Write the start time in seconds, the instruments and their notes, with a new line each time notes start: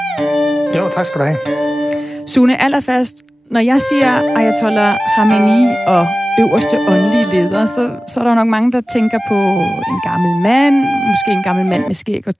Already playing: guzheng F3, dizi G5
0.17 guzheng D3, dizi D5
0.66 dizi C5
1.32 dizi C5
1.45 guzheng D3, dizi D5
3.75 dizi C5
4.01 guzheng D3, dizi D5
4.28 dizi G5
4.36 dizi F5
4.68 dizi G5
5.00 dizi A5
5.29 guzheng G3, dizi G5
5.63 dizi F5
5.95 dizi G5
6.57 guzheng D3, dizi D5
6.91 guzheng A3
7.22 guzheng D4
7.54 guzheng F4
8.87 dizi F5
9.19 dizi G5
9.83 dizi A5
9.90 dizi C6
9.98 dizi A5
10.41 dizi A5
10.48 dizi G5
11.68 dizi F5
11.73 guzheng D3, dizi D5